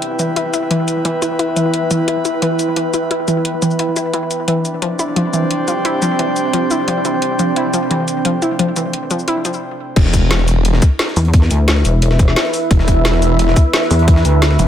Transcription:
Already playing: E4 B4 E5 G5
0.02 closed hi-hat
0.19 E3, closed hi-hat, cabasa
0.36 E4, closed hi-hat
0.54 E4, closed hi-hat, cabasa
0.71 E3, closed hi-hat
0.88 closed hi-hat, cabasa
1.05 E3, closed hi-hat
1.22 E4, closed hi-hat, cabasa
1.39 E4, closed hi-hat
1.56 E3, closed hi-hat, cabasa
1.74 closed hi-hat
1.91 E3, closed hi-hat, cabasa
2.08 E4, closed hi-hat
2.25 E4, closed hi-hat, cabasa
2.42 E3, closed hi-hat
2.59 closed hi-hat, cabasa
2.76 E3, closed hi-hat
2.94 E4, closed hi-hat, cabasa
3.11 E4, closed hi-hat
3.28 E3, closed hi-hat, cabasa
3.45 closed hi-hat
3.62 E3, closed hi-hat, cabasa
3.71 cabasa
3.79 E4, closed hi-hat
3.96 E4, closed hi-hat, cabasa
4.13 E3, closed hi-hat
4.31 closed hi-hat, cabasa
4.48 E3 C4 D4 G4 D5, closed hi-hat
4.65 closed hi-hat, cabasa
4.72 C5
4.82 F3, closed hi-hat
4.96 E4 G5, closed hi-hat, cabasa
5.16 F3, closed hi-hat
5.33 E3, closed hi-hat, cabasa
5.51 closed hi-hat
5.68 F3, closed hi-hat, cabasa
5.85 E4, closed hi-hat
6.02 F3, closed hi-hat, cabasa
6.19 E3, closed hi-hat
6.36 closed hi-hat, cabasa
6.53 F3, closed hi-hat
6.71 E4, closed hi-hat, cabasa
6.88 F3, closed hi-hat
7.05 E3, closed hi-hat, cabasa
7.22 A4, closed hi-hat
7.39 F3, closed hi-hat, cabasa
7.56 E4, closed hi-hat
7.74 F3, closed hi-hat, cabasa
7.91 E3, closed hi-hat
8.08 closed hi-hat, cabasa
8.25 F3, closed hi-hat
8.42 E4, closed hi-hat, cabasa
8.59 F3, closed hi-hat
8.76 E3, closed hi-hat, cabasa
8.93 closed hi-hat
9.11 F3, closed hi-hat, cabasa
9.19 cabasa
9.28 E4, closed hi-hat
9.45 F3, closed hi-hat, cabasa
9.53 cabasa
9.96 E1 E4 B4 E5, kick, closed hi-hat, crash
10.05 snare
10.13 kick, closed hi-hat, cabasa
10.31 snare, closed hi-hat
10.39 snare
10.48 closed hi-hat, cabasa
10.65 closed hi-hat
10.73 snare
10.82 kick, closed hi-hat, cabasa
10.99 snare, closed hi-hat
11.08 snare
11.16 E2, closed hi-hat, open hi-hat, cabasa
11.25 closed hi-hat
11.33 kick, closed hi-hat
11.42 snare
11.51 D2, closed hi-hat, cabasa
11.68 snare, closed hi-hat
11.76 snare
11.85 E1, closed hi-hat, cabasa
12.02 closed hi-hat
12.11 snare
12.19 kick, closed hi-hat, cabasa
12.28 snare
12.36 snare, closed hi-hat
12.45 snare
12.54 closed hi-hat, open hi-hat, cabasa
12.71 E1, kick, closed hi-hat
12.79 snare
12.88 kick, closed hi-hat, cabasa
13.05 snare, closed hi-hat
13.14 snare
13.22 closed hi-hat, cabasa
13.39 closed hi-hat
13.48 snare
13.56 kick, closed hi-hat, cabasa
13.73 snare, closed hi-hat
13.82 snare
13.91 E2, closed hi-hat, open hi-hat, cabasa
13.99 closed hi-hat
14.08 kick, closed hi-hat
14.16 snare
14.25 D2, closed hi-hat, cabasa
14.42 snare, closed hi-hat
14.51 snare
14.59 F1, closed hi-hat, cabasa

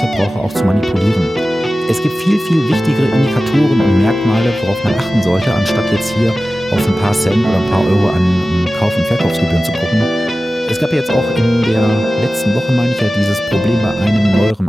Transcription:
Already playing: D2 D3 A3 D4 F#4 D5 F#5
0.55 E2 E3 B3 E4 F#4 E5
0.68 B3 E4 F#4 E5
0.83 F#4
0.96 A4
1.36 B3 E4 F#4 B4 E5
1.64 F#4
2.71 A1 A2 A3 E4 G4 A4 C5
3.11 A3 E4 G4 C5
3.27 G4
3.41 F#4
3.54 E4
3.79 C2 C3 A#3 E4 G4 C5
4.06 A#3 E4 G4 C5
4.34 C5
4.87 F1 F2 A3 E4 F4 C5 E5
5.42 D5
5.68 A3 E4 F4 C5
5.97 C5
6.37 B4
6.76 F#1 F#2 A3 C#4 F#4 A4 C#5
7.05 A4
7.32 F#4
7.44 A3 C#4 F#4 E5
7.70 G3 C#4 F#4 C#5
7.76 A3
8.67 C#5
9.19 E2 E3 B3 E4 G4 D5 E5
9.75 D5
10.00 B3 E4 G4 D5
10.29 B4
10.69 B4
11.08 E2 E3 A#3 E4 G4 C5
11.37 A#4
11.64 C5
11.76 A#3 E4 G4 C5
12.03 A#3 E4 G4 C5
12.99 D5
13.52 F1 F2 A3 E4 F4 C5
14.07 E5
14.32 A3 E4 F4 C5

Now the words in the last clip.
Verbraucher auch zu manipulieren. Es gibt viel, viel wichtigere Indikatoren und Merkmale, worauf man achten sollte, anstatt jetzt hier auf ein paar Cent oder ein paar Euro an ähm, Kauf- und Verkaufsgebühren zu gucken. Es gab ja jetzt auch in der letzten Woche, meine ich ja, dieses Problem bei einem neueren